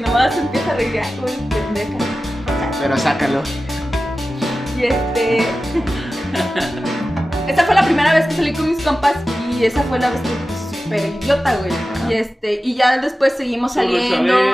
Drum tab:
HH |x--x--x--x--x--x--x--x--x--x--|x--x--x--x--x--x--x--x--x--x--|x--x--x--x--x--x--x--x--------|x--x--x--x--x--x--x--x--x--x--|
SD |------o--o--------o-----o-----|------o--o--------------o-----|------o-----o--o--------o-----|------o-----------------o-----|
T2 |------------------------------|------------------------------|--------------------------o---|------------------------------|
FT |------------------------------|------------------------------|----------------------------o-|------------------------------|
BD |o-----------------o-----------|o-----------------o-----------|o-----------o-----------------|o-----------------------------|

HH |x--x--x--x--x--x--x--x--x--x--|
SD |---o--o-----------------o-----|
T2 |------------------------------|
FT |------------------------------|
BD |o-----------------------------|